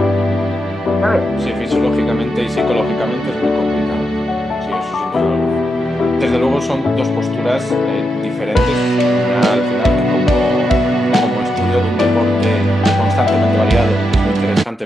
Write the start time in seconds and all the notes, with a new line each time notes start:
Already playing: G2 E3 B3 D4 E4 G4
0.00 B3 E4 G4 D5
0.85 F#2 B3 E4 G4 D5
1.28 C#2
1.71 D2 D3 F#3 A3 D4 F#4 A4 D5
2.35 D2
2.56 A3 D4 F#4 E5
3.42 A3 D4 F#4 D5
4.28 C#5 F#5
4.50 E5 A5
4.72 F#5 C#6
4.93 A5 D6
5.14 E2 B2 E3 G3 B3 E4 F#4 G4 E5
5.22 G4
5.78 E2
5.99 B3 E4 G4 E5
6.84 A2 C#3 E3 A3 C#4 E4 A4 E5
7.70 C#4 E4 A4 B4
8.55 B2 F#3 B3 D4 F#4 B4, kick, crash
8.78 D4
8.98 F#4 D5, ride
9.20 D4
9.41 F#3 D5, snare, ride
9.63 F#4
9.84 B2 D3 F#3 B3 E5, kick, ride
10.06 D4
10.27 B2 F#4 D5, kick, ride
10.50 D4
10.70 F#4 E5, kick, ride
10.92 D4
11.13 F#3 F#5, snare, ride
11.35 F#4
11.56 F#2 B3, ride
11.78 D4
11.99 G2 E3 G3 A3 B3 E4 G4 D5, ride
12.21 B3
12.42 G4, ride
12.64 B3
12.84 E3 G5, snare, ride
13.06 G4
13.19 F#5
13.27 G2 E3 G3 A3 B3 E5, ride
13.50 B3
13.70 G2 G4, kick, ride
13.92 B3
14.13 G2 G4, kick, ride
14.35 B3, ride
14.57 E3, snare, ride